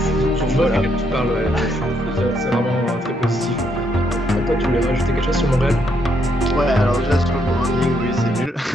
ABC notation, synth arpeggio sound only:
X:1
M:4/4
L:1/8
Q:1/4=85
K:Fm
V:1 name="Synth arpeggio sound" clef=bass
E,, E, G,, E,, E,, B,, G,, B,, | F, B,, F,, F,, A,, F,, F,, F, | B,, F,, F,, A,, F,, F,, F, B,, |]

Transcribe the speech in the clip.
je, vois que tu parles. c'est vraiment très positif. Antoine, tu voulais rajouter quelque chose sur Montréal? Ouais, alors déjà sur le branding, oui, c'est nul.